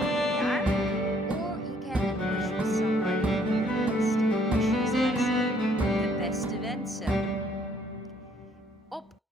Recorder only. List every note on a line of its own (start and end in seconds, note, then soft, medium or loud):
0.03 0.65 D5 loud
0.65 0.91 G4 medium
0.91 1.12 A4 medium
1.96 2.16 G4 medium
2.18 2.47 F#4 medium
2.48 2.61 G4 medium
2.60 3.03 A4 medium
3.01 3.23 F#4 medium
3.22 3.44 G4 medium
3.45 3.65 A4 medium
3.66 3.86 B4 medium
3.87 4.27 A4 medium
4.29 4.50 G4 medium
4.52 4.73 A4 medium
4.72 4.93 B4 medium
4.94 5.14 C5 loud
4.94 4.98 D5 medium
5.17 5.56 B4 loud
5.59 5.65 A4 medium
5.79 6.24 G4 medium
5.79 5.83 A4 medium
7.08 7.28 G4 medium